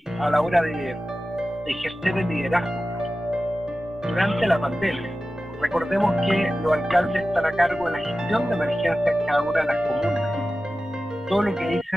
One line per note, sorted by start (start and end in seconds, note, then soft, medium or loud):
0.06 2.01 A#1 medium
0.43 1.71 D4 soft
0.74 2.04 G5 medium
1.08 2.98 D5 soft
1.38 3.32 C5 soft
1.72 2.33 D4 medium
2.02 4.02 A#1 medium
2.35 3.66 D4 soft
2.65 6.00 F5 medium
3.00 4.01 D5 medium
3.33 4.35 C5 soft
3.68 6.33 D4 soft
4.02 6.01 A#1 medium
4.02 5.70 D5 medium
4.19 4.53 A5 medium
4.36 5.70 C4 soft
4.36 4.71 C5 soft
4.54 4.87 A5 soft
4.72 5.02 C5 soft
4.88 6.08 A5 soft
5.04 5.36 C5 soft
5.21 5.52 A4 soft
5.38 6.07 C5 soft
5.53 5.84 A4 soft
5.71 6.08 C4 soft
5.71 6.33 D5 medium
5.85 6.06 A4 soft
6.01 8.03 A#1 medium
6.01 7.68 F5 soft
6.18 6.49 G5 medium
6.34 7.69 D4 soft
6.34 6.67 D5 soft
6.51 6.83 G5 soft
6.69 6.98 D5 soft
6.84 8.04 G5 soft
7.00 7.33 D5 soft
7.18 7.51 G4 soft
7.35 8.37 D5 soft
7.53 7.84 G4 soft
7.69 8.38 D4 soft
7.69 8.03 F5 medium
7.86 8.06 G4 medium
8.04 10.03 A#1 medium
8.04 9.69 F5 medium
8.19 8.52 A5 medium
8.38 9.69 D4 soft
8.38 8.70 D5 soft
8.53 8.87 A5 medium
8.72 9.05 D5 medium
8.88 10.03 A5 soft
9.06 9.37 D5 medium
9.20 9.53 A4 medium
9.38 10.04 D5 medium
9.54 9.84 A4 medium
9.70 10.04 D4 medium
9.70 10.01 F5 medium
9.85 10.03 A4 medium
10.02 11.81 G#2 medium
10.02 11.55 F5 medium
10.16 10.48 A#5 medium
10.33 11.55 C4 medium
10.33 10.63 C5 medium
10.49 10.77 A#5 medium
10.64 10.92 C5 medium
10.79 11.81 A#5 medium
10.93 11.26 C5 medium
11.10 11.40 A#4 medium
11.27 11.81 C5 medium
11.41 11.72 A#4 medium
11.56 11.81 C4 medium
11.56 11.81 F5 medium
11.73 11.81 A#4 medium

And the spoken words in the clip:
a la hora de, ejercer el liderazgo durante la pandemia. Recordemos que los alcaldes están a cargo de la gestión de emergencias en cada una de las comunas. Todo lo que dice